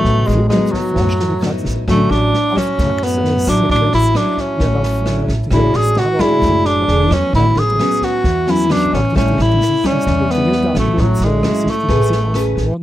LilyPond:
<<
  \new Staff \with { instrumentName = "Tenor saxophone" } { \time 4/4 \key a \major \tempo 4 = 132 a8 gis8 gis8 fis2 r8 | a8 d'4 cis'4 b4 d'8 | d'8 e'8 d'8 cis'2 r8 | e'8 gis'8 fis'8 e'4 d'4 cis'8 |
e'8 gis'4 fis'4 e'8 d'8 cis'8 | cis'8 e'4 cis'4 b4 a8 | fis8 gis4 a2 r8 | }
  \new Staff \with { instrumentName = "Nylon-string guitar" } { \time 4/4 \key a \major << { <fis b dis'>4 <fis b dis'>4. r8 <fis b dis'>4 | <fis cis' d'>4 r8 <fis cis'>2 <fis cis' e'>8~ | <fis cis' e'>4 <fis cis' e'>2 <fis cis' e'>8 r8 | <gis d' fis'>4 r8 <gis d' fis'>4. <d' gis' cis''>8 <fis b cis'>8~ |
<fis b cis'>4 <fis b cis'>4 r8 <fis b cis'>8 <fis b cis'>8 r8 | <g cis' e'>4 r8 <g cis' e'>2 <fis cis' e'>8~ | <fis cis' e'>4 <fis cis' e'>8 r8 <cis' gis' b'>8 r8 <cis' gis' b'>8 r8 | } \\ { a,2 a,2 | a,2 a,2 | a,2 a,2 | a,2 a,4 r4 |
a,2 e2 | a,2 e2 | a,2 a2 | } >> }
  \new Staff \with { instrumentName = "Upright bass" } { \clef bass \time 4/4 \key a \major a,,8 a,,8 r4 fis,4. a,,16 r16 | a,,8 a,,8 r4 fis,4. a,,16 r16 | a,,8 a,,8 r4 a,,4. a,,16 r16 | a,,8 a,,8 r4 fis,,4 e,,8 e,16 r16 |
a,,8 a,,8 r4 e,4. a,,16 r16 | a,,8 a,,8 r4 e,4. a,,16 r16 | a,,8 a,,8 r4 a,,4. a,,16 r16 | }
  \new DrumStaff \with { instrumentName = "Drums" } \drummode { \time 4/4 <bd sn>8 sn8 <ss sn>8 <bd sn>8 <bd sn>8 sn8 <ss sn>8 <bd sn>8 | <bd ss sn>8 sn8 sn8 <bd ss sn>8 <bd sn>8 sn8 sn8 <bd ss sn>8 | <bd sn>8 sn8 <ss sn>8 <bd sn>8 <bd sn>8 sn8 <ss sn>8 <bd sn>8 | <bd ss sn>8 sn8 sn8 <bd ss sn>8 <bd sn>8 sn8 sn8 <bd ss sn>8 |
<bd sn>8 sn8 <ss sn>8 <bd sn>8 <bd sn>8 sn8 <ss sn>8 <bd sn>8 | <bd ss sn>8 sn8 sn8 <bd ss sn>8 <bd sn>8 sn8 sn8 <bd ss sn>8 | <bd sn>8 sn8 <ss sn>8 <bd sn>8 <bd sn>8 sn8 <ss sn>8 <bd sn>8 | }
>>